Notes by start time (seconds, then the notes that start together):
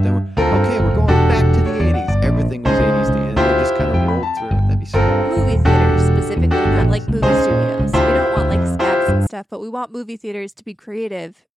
Already playing: G2
0.37 D2 C4 F4 A4 A#4
0.51 G2
0.80 G1
0.94 D#1
1.08 E1 D4 F#4 G4 A4
1.37 E1
1.65 C#5, muted fretless electric bass stroke
1.80 E2 D5
1.94 F#5
2.08 G1 D5
2.23 A#1
2.65 C#2 C#4 D#4 G#4 C5
2.80 C#2
3.08 C#2
3.36 D2 E4 F4 G4 C5
3.79 D2 E5
3.94 F2 G5
4.08 B5
4.23 A5
4.37 G5
4.51 G1
4.94 G1 C4 F4 A4 A#4
5.08 G2
5.37 G1
5.51 D#1
5.65 E1 D4 F#4 G4 A4
5.94 E1
6.22 muted fretless electric bass stroke
6.37 E2
6.51 D4 F#4 G4 A4
6.65 G1
6.80 A#1
7.08 C#2
7.22 C#2 C4 D#4 G#4 C5
7.29 C#4
7.51 A#2
7.79 C#2
7.93 D2 E4 F4 G4 C5
8.37 D2
8.51 F2
8.79 E4 F4 G4 C5
9.08 G2